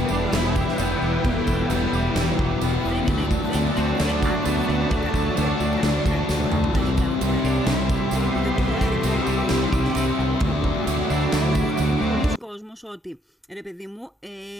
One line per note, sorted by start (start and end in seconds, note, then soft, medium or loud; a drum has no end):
0.00 0.31 E2 medium
0.00 0.32 B2 medium
0.00 0.33 E3 medium
0.00 3.07 E3 medium
0.00 0.79 G3 medium
0.00 3.08 G3 medium
0.00 0.79 B3 medium
0.00 3.09 B3 medium
0.00 3.05 E4 medium
0.00 3.09 E4 medium
0.00 3.04 B4 medium
0.00 3.05 G5 loud
0.09 0.25 E1 medium
0.09 0.35 D4 loud
0.09 0.55 G4 medium
0.09 tambourine medium
0.32 0.62 E1 medium
0.32 0.77 E2 medium
0.32 0.79 B2 loud
0.32 0.80 E3 loud
0.32 1.48 E4 medium
0.32 0.81 E4 loud
0.32 snare loud
0.32 tambourine medium
0.32 crash medium
0.56 1.71 G4 medium
0.56 kick medium
0.56 tambourine medium
0.68 snare soft
0.78 0.94 E1 medium
0.78 1.23 E2 medium
0.78 1.24 B2 medium
0.78 1.26 E3 medium
0.78 1.25 B3 medium
0.78 1.70 B3 medium
0.78 tambourine medium
0.78 crash medium
1.02 1.17 E1 medium
1.02 1.25 G3 medium
1.02 tambourine soft
1.23 1.40 E1 medium
1.23 1.68 E2 medium
1.23 1.70 B2 medium
1.23 1.71 E3 loud
1.23 1.48 G3 medium
1.23 1.68 A3 loud
1.23 kick loud
1.23 crash medium
1.47 1.63 E1 medium
1.47 2.63 G3 medium
1.47 kick medium
1.47 tambourine medium
1.69 1.85 E1 loud
1.69 2.14 E2 medium
1.69 2.15 B2 medium
1.69 2.17 E3 medium
1.69 2.29 G3 medium
1.69 2.62 B3 medium
1.69 tambourine loud
1.69 crash medium
1.93 2.08 E1 medium
1.93 2.39 G4 medium
1.93 tambourine medium
2.15 2.30 E1 loud
2.15 2.60 E2 medium
2.15 2.61 B2 loud
2.15 2.62 E3 loud
2.15 3.08 E4 medium
2.15 snare loud
2.15 tambourine medium
2.15 crash medium
2.29 2.57 F#3 medium
2.39 2.54 E1 medium
2.39 3.08 G4 medium
2.39 kick loud
2.61 2.77 E1 medium
2.61 3.06 E2 medium
2.61 3.07 B2 medium
2.61 3.07 E3 medium
2.61 3.08 B3 medium
2.61 tambourine medium
2.61 crash medium
2.85 3.00 E1 medium
2.85 3.08 G3 medium
2.85 tambourine soft
3.07 3.37 D2 loud
3.07 3.53 D3 medium
3.07 3.30 F#3 medium
3.07 6.75 F#3 medium
3.07 3.54 A3 loud
3.07 6.75 A3 medium
3.07 3.55 D4 loud
3.07 6.71 F#4 medium
3.07 6.70 D5 medium
3.07 6.71 A5 medium
3.07 kick loud
3.07 crash medium
3.11 6.76 D4 medium
3.31 4.46 F#3 medium
3.31 kick medium
3.31 tambourine medium
3.53 3.69 D2 medium
3.53 3.97 D3 medium
3.53 3.98 A3 medium
3.53 4.45 A3 medium
3.53 4.00 D4 medium
3.53 tambourine medium
3.53 crash medium
3.76 3.92 D2 medium
3.76 3.99 C4 loud
3.76 4.22 F#4 medium
3.76 tambourine medium
3.98 4.29 D2 loud
3.98 4.43 D3 medium
3.98 4.45 A3 medium
3.98 4.42 D4 loud
3.98 5.15 D4 medium
3.98 4.46 D4 loud
3.98 snare loud
3.98 tambourine medium
3.98 crash medium
4.22 5.38 F#4 medium
4.22 kick medium
4.22 tambourine medium
4.44 4.61 D2 medium
4.44 4.89 D3 medium
4.44 4.90 A3 medium
4.44 5.37 A3 medium
4.44 4.92 B3 medium
4.44 4.92 D4 medium
4.44 tambourine medium
4.44 crash medium
4.69 4.83 D2 medium
4.69 4.91 F#3 medium
4.69 tambourine soft
4.90 5.06 D2 loud
4.90 5.34 D3 medium
4.90 5.14 F#3 medium
4.90 5.38 A3 loud
4.90 5.36 A3 medium
4.90 5.37 D4 loud
4.90 kick loud
4.90 tambourine soft
4.90 crash soft
5.14 5.29 D2 medium
5.14 6.29 F#3 medium
5.14 kick medium
5.14 tambourine medium
5.35 5.52 D2 loud
5.35 5.80 D3 medium
5.35 5.82 A3 medium
5.35 6.28 A3 medium
5.35 6.24 D4 medium
5.35 5.83 D4 medium
5.35 tambourine medium
5.35 crash medium
5.60 5.75 D2 medium
5.60 6.05 F#4 medium
5.60 tambourine medium
5.82 5.98 D2 loud
5.82 6.26 D3 medium
5.82 6.27 A3 medium
5.82 6.74 D4 medium
5.82 6.29 D4 loud
5.82 snare loud
5.82 tambourine medium
5.82 crash medium
6.06 6.21 D2 medium
6.06 6.75 F#4 medium
6.06 kick medium
6.06 tambourine medium
6.27 6.44 D2 medium
6.27 6.72 D3 medium
6.27 6.73 A3 medium
6.27 6.75 A3 medium
6.27 6.74 D4 medium
6.27 snare medium
6.27 tambourine medium
6.40 high tom medium
6.52 6.67 D2 medium
6.52 6.75 F#3 medium
6.52 mid tom medium
6.52 tambourine soft
6.64 floor tom medium
6.73 7.04 C2 medium
6.73 10.40 C3 medium
6.73 7.19 C3 medium
6.73 6.98 E3 medium
6.73 10.41 G3 medium
6.73 7.21 G3 medium
6.73 10.41 C4 medium
6.73 7.22 C4 loud
6.73 10.43 E4 medium
6.73 10.38 G4 medium
6.73 12.36 E5 medium
6.73 10.38 C6 medium
6.73 kick medium
6.73 crash medium
6.97 8.36 E3 medium
6.97 kick medium
6.97 tambourine medium
7.20 7.36 C2 medium
7.20 7.65 C3 medium
7.20 7.67 G3 medium
7.20 8.36 C4 medium
7.20 7.68 C4 medium
7.20 tambourine loud
7.20 crash medium
7.44 7.59 C2 medium
7.44 7.68 D4 loud
7.44 7.89 G4 medium
7.44 tambourine medium
7.66 7.96 C2 loud
7.66 8.11 C3 loud
7.66 8.12 G3 loud
7.66 8.14 C4 loud
7.66 9.50 E4 medium
7.66 8.14 E4 loud
7.66 snare loud
7.66 tambourine medium
7.66 crash medium
7.89 9.04 G4 medium
7.89 kick loud
7.89 tambourine medium
8.11 8.27 C2 medium
8.11 8.56 C3 medium
8.11 8.58 G3 medium
8.11 8.60 B3 medium
8.11 8.59 C4 medium
8.11 tambourine loud
8.11 crash medium
8.34 8.50 C2 medium
8.34 8.58 E3 medium
8.34 tambourine soft
8.57 8.73 C2 medium
8.57 9.03 C3 medium
8.57 8.82 E3 medium
8.57 9.04 G3 loud
8.57 9.06 A3 medium
8.57 9.05 C4 medium
8.57 kick loud
8.57 crash medium
8.81 8.96 C2 medium
8.81 10.17 E3 medium
8.81 kick medium
8.81 tambourine medium
9.03 9.18 C2 medium
9.03 9.48 C3 medium
9.03 9.49 G3 medium
9.03 9.93 G3 medium
9.03 9.94 C4 medium
9.03 9.51 C4 medium
9.03 tambourine loud
9.03 crash medium
9.27 9.42 C2 medium
9.27 9.71 G4 medium
9.27 tambourine medium
9.49 9.65 C2 loud
9.49 9.93 C3 loud
9.49 9.94 G3 medium
9.49 9.96 C4 loud
9.49 10.44 E4 medium
9.49 snare loud
9.49 tambourine medium
9.49 crash medium
9.72 9.87 C2 medium
9.72 10.41 G4 medium
9.72 kick medium
9.72 tambourine medium
9.84 snare soft
9.94 10.10 C2 medium
9.94 10.39 C3 medium
9.94 10.40 G3 medium
9.94 10.41 C4 medium
9.94 tambourine loud
9.94 crash medium
10.18 10.33 C2 medium
10.18 10.40 E3 medium
10.18 tambourine soft
10.40 10.71 D2 medium
10.40 10.85 D3 loud
10.40 10.64 F#3 medium
10.40 12.36 F#3 medium
10.40 10.87 A3 loud
10.40 12.36 A3 medium
10.40 10.88 D4 medium
10.40 12.36 F#4 medium
10.40 12.36 D6 loud
10.40 kick loud
10.40 crash medium
10.44 12.36 E4 medium
10.64 10.86 F#3 medium
10.64 kick medium
10.85 11.02 D2 medium
10.85 11.31 D3 medium
10.85 11.78 F#3 medium
10.85 11.33 A3 medium
10.85 11.34 D4 medium
10.85 tambourine loud
10.85 crash medium
11.10 11.25 D2 medium
11.10 11.33 D4 medium
11.10 11.55 E4 medium
11.10 tambourine medium
11.32 11.62 D2 loud
11.32 11.76 D3 medium
11.32 12.36 A3 medium
11.32 11.78 A3 loud
11.32 11.79 D4 loud
11.32 11.75 E4 loud
11.32 snare loud
11.32 tambourine medium
11.32 crash medium
11.55 12.36 E4 medium
11.55 kick medium
11.55 tambourine medium
11.77 11.94 D2 medium
11.77 12.21 D3 medium
11.77 11.99 F#3 medium
11.77 12.23 A3 medium
11.77 12.24 D4 medium
11.77 tambourine medium
11.77 crash medium
12.01 12.16 D2 medium
12.01 12.22 F#3 medium
12.01 12.23 C4 medium
12.01 tambourine soft
12.22 12.36 D2 loud
12.22 12.36 D3 medium
12.22 12.36 F#3 medium
12.22 12.36 A3 medium
12.22 12.36 D4 loud
12.22 12.36 D4 medium
12.22 kick loud
12.22 tambourine soft
12.22 crash medium